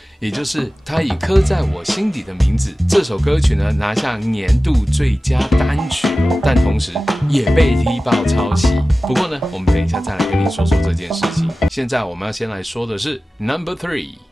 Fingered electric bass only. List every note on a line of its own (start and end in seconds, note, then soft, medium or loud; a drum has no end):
1.36 1.70 D2 medium
2.40 2.63 C2 medium
2.80 2.91 F2 medium
3.19 3.30 D2 medium
3.32 3.43 C#2 medium
3.44 3.78 D2 medium
4.48 4.71 C2 medium
4.88 4.99 D2 medium
5.00 5.12 C2 medium
5.26 5.38 C#2 medium
5.52 5.75 D2 loud
5.92 muted fingered electric bass stroke soft
6.18 6.29 F2 medium
6.44 6.55 D2 medium
6.57 6.79 D2 medium
7.21 7.33 D3 medium
7.48 7.59 C#2 medium
7.60 7.83 D2 loud
7.99 muted fingered electric bass stroke soft
8.25 8.36 D2 medium
8.51 8.62 F2 medium
8.64 8.87 D2 medium
9.68 9.90 E2 loud
10.08 muted fingered electric bass stroke soft
10.33 10.44 G2 medium
10.59 10.70 E2 medium
10.72 10.94 E2 loud
11.37 11.48 E3 medium
11.62 11.68 D#2 medium